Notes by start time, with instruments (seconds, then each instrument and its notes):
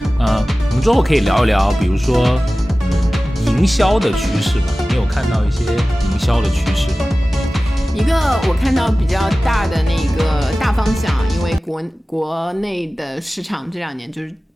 Already playing: string section D3 G3 A#3, synth pluck D4 D5, supersaw synth D6
0.05 kick, closed hi-hat, tambourine
0.16 analog synth bass G1
0.27 analog synth bass G1, synth pluck D4 D5, supersaw synth D6, open hi-hat, mid tom, tambourine
0.38 analog synth bass G1, closed hi-hat, tambourine
0.49 kick, clap, closed hi-hat, tambourine
0.60 analog synth bass G1, synth pluck D4 D5, supersaw synth D6
0.71 analog synth bass G2, open hi-hat, tambourine
0.82 analog synth bass G1, closed hi-hat, tambourine
0.93 string section C#3 E3 A3, synth pluck E4 E5, supersaw synth E6, kick, closed hi-hat, tambourine
1.04 analog synth bass A1
1.15 analog synth bass A1, open hi-hat, tambourine
1.26 analog synth bass A1, synth pluck E4 E5, supersaw synth E6, closed hi-hat, tambourine
1.37 kick, clap, closed hi-hat, tambourine
1.48 analog synth bass A1
1.59 analog synth bass A1, open hi-hat, tambourine
1.70 analog synth bass A1, synth pluck E4 E5, supersaw synth E6, closed hi-hat, tambourine
1.81 kick, closed hi-hat, tambourine
1.92 analog synth bass A1, mid tom
2.03 analog synth bass A1, open hi-hat, tambourine
2.14 analog synth bass A1, synth pluck E4 E5, supersaw synth E6, closed hi-hat, tambourine
2.25 kick, clap, closed hi-hat, mid tom, tambourine
2.36 analog synth bass A1, synth pluck E4 E5, supersaw synth E6
2.47 analog synth bass A2, open hi-hat, tambourine
2.58 analog synth bass A1, closed hi-hat, tambourine
2.69 kick, closed hi-hat, tambourine
2.80 analog synth bass A1, synth pluck C#4 C#5, supersaw synth C#6
2.91 analog synth bass A1, kick, open hi-hat, tambourine
3.03 analog synth bass A1, closed hi-hat, tambourine
3.13 synth pluck C#4 C#5, supersaw synth C#6, kick, clap, closed hi-hat, tambourine
3.25 analog synth bass A1, clap, mid tom
3.36 analog synth bass A1, open hi-hat, tambourine
3.47 analog synth bass A1, synth pluck C#4 C#5, supersaw synth C#6, closed hi-hat, tambourine
3.58 kick, closed hi-hat, tambourine, reverse cymbal
3.69 analog synth bass A1
3.80 analog synth bass A1, synth pluck E4 E5, supersaw synth E6, open hi-hat, mid tom, tambourine
3.91 analog synth bass A1, closed hi-hat, tambourine
4.02 clap, closed hi-hat, tambourine
4.13 analog synth bass G1, synth pluck E4 E5, supersaw synth E6
4.24 analog synth bass A1, snare, open hi-hat, tambourine
4.35 analog synth bass A2, snare, closed hi-hat, tambourine
4.46 string section D3 F3, violin section D4 D5, synth pluck F4 F5, supersaw synth F6, kick, closed hi-hat, ride, tambourine, crash
4.57 analog synth bass D2
4.68 analog synth bass D2, open hi-hat, ride, tambourine
4.79 analog synth bass D2, synth pluck F4 F5, supersaw synth F6, closed hi-hat, tambourine
4.90 kick, clap, closed hi-hat, ride, tambourine
5.01 analog synth bass D2
5.12 analog synth bass D2, open hi-hat, ride, tambourine
5.23 analog synth bass D2, synth pluck F4 F5, supersaw synth F6, closed hi-hat, tambourine
5.34 kick, closed hi-hat, ride, tambourine
5.45 analog synth bass D2, mid tom
5.56 analog synth bass D2, open hi-hat, ride, tambourine
5.67 analog synth bass D2, synth pluck F4 F5, supersaw synth F6, closed hi-hat, tambourine
5.78 violin section D4 D5, kick, clap, closed hi-hat, mid tom, ride, tambourine
5.89 analog synth bass D2, synth pluck F4 F5, supersaw synth F6
6.00 analog synth bass D1, open hi-hat, ride, tambourine
6.12 analog synth bass D2, closed hi-hat, tambourine
6.22 violin section E4 E5, kick, closed hi-hat, ride, tambourine
6.33 analog synth bass D2, synth pluck D4 D5, supersaw synth D6
6.45 analog synth bass D2, kick, open hi-hat, ride, tambourine
6.56 analog synth bass D2, closed hi-hat, tambourine
6.67 synth pluck D4 D5, supersaw synth D6, kick, clap, closed hi-hat, ride, tambourine
6.78 analog synth bass D2, mid tom
6.89 analog synth bass D2, open hi-hat, ride, tambourine
7.00 analog synth bass D2, synth pluck C#4 C#5, supersaw synth C#6, closed hi-hat, tambourine
7.11 kick, closed hi-hat, ride, tambourine
7.22 analog synth bass D2
7.33 analog synth bass D2, synth pluck C#4 C#5, supersaw synth C#6, open hi-hat, mid tom, ride, tambourine
7.44 analog synth bass D2, closed hi-hat, tambourine
7.55 kick, clap, closed hi-hat, ride, tambourine
7.66 analog synth bass D2, synth pluck C#4 C#5, supersaw synth C#6
7.77 analog synth bass D1, open hi-hat, ride, tambourine
7.88 analog synth bass D2, closed hi-hat, tambourine
7.99 string section E3 G3, synth pluck E4 E5, violin section E4 E5, supersaw synth E6, kick, closed hi-hat, ride, tambourine
8.10 analog synth bass E2
8.21 analog synth bass E2, open hi-hat, ride, tambourine
8.32 analog synth bass E2, synth pluck E4 E5, supersaw synth E6, closed hi-hat, tambourine
8.43 kick, clap, closed hi-hat, ride, tambourine
8.54 analog synth bass E2
8.65 analog synth bass E2, open hi-hat, ride, tambourine
8.76 analog synth bass E2, synth pluck E4 E5, supersaw synth E6, closed hi-hat, tambourine
8.87 kick, closed hi-hat, ride, tambourine
8.98 analog synth bass E2, mid tom
9.09 analog synth bass E2, open hi-hat, ride, tambourine
9.20 analog synth bass E2, synth pluck E4 E5, supersaw synth E6, closed hi-hat, tambourine
9.31 violin section A#3 A#4, kick, clap, closed hi-hat, mid tom, ride, tambourine
9.42 analog synth bass E2, synth pluck E4 E5, supersaw synth E6
9.53 analog synth bass E1, open hi-hat, ride, tambourine
9.64 analog synth bass E2, closed hi-hat, tambourine
9.75 violin section A3 A4, kick, closed hi-hat, ride, tambourine
9.86 analog synth bass E2, synth pluck C#4 C#5, supersaw synth C#6
9.97 analog synth bass E2, kick, open hi-hat, ride, tambourine
10.09 analog synth bass E2, closed hi-hat, tambourine
10.19 synth pluck C#4 C#5, supersaw synth C#6, kick, clap, closed hi-hat, ride, tambourine
10.31 analog synth bass E2, clap, mid tom
10.42 analog synth bass E2, open hi-hat, ride, tambourine
10.53 analog synth bass E2, synth pluck A3 A4, supersaw synth A5, closed hi-hat, tambourine
10.64 kick, closed hi-hat, ride, tambourine
10.75 analog synth bass E2
10.86 analog synth bass E1, synth pluck A3 A4, supersaw synth A5, open hi-hat, mid tom, ride, tambourine
10.97 analog synth bass D2, closed hi-hat, tambourine
11.08 kick, clap, closed hi-hat, ride, tambourine
11.19 analog synth bass E2, synth pluck A3 A4, supersaw synth A5
11.30 analog synth bass E2, open hi-hat, ride, tambourine
11.41 analog synth bass E2, closed hi-hat, tambourine
11.52 string section D3 A#3, violin section D4 D5, synth pluck G4 G5, supersaw synth G6, kick, closed hi-hat, ride, tambourine